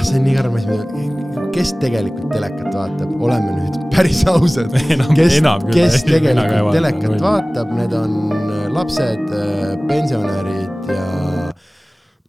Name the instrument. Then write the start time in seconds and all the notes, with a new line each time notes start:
upright piano
0.07 G2
0.29 A#3
0.50 C4
0.68 A#3 C5
0.93 D3
1.15 A#3
1.37 G3 D5
1.59 A#3
1.80 C4
2.02 A#3
2.23 D3
2.31 D#5
2.44 A#3
2.65 G2 F5
2.87 D3
3.07 D#3
3.28 A#3 G5
3.50 D3
3.72 A#3
3.93 G3
4.15 A#3
4.36 C4
4.57 A#3
4.78 D3
4.99 A#3
5.20 F#2
5.41 A#3
5.63 C4
5.83 A#3 D#5
6.04 D#3
6.25 A#3
6.44 F#2 F5
6.66 D#3
6.86 F3
7.09 A#3
7.30 D#3
7.39 F#5
7.49 A#3
7.71 F#2
7.91 D#3
8.13 F3
8.31 A#3 D5
8.53 D#3
8.75 A#3
8.97 F#2 D#5
9.18 D#3
9.37 F3
9.59 A#3
9.80 D#3
9.89 F5
10.02 A#3
10.24 F2 D5
10.46 A#3
10.68 C4
10.89 A#3 C5
11.12 D3
11.33 A#3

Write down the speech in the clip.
see on nii karm asi, mida, kes tegelikult telekat vaatab, oleme nüüd päris ausad. kes, kes tegelikult telekat vaata, vaatab, need on äh, lapsed, äh, pensionärid ja